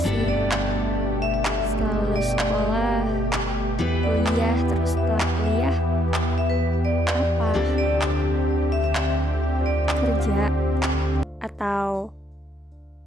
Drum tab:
CP |--x---x-|--x---x-|--x---x-|--x---x-|

CP |--x---x-|--x---x-|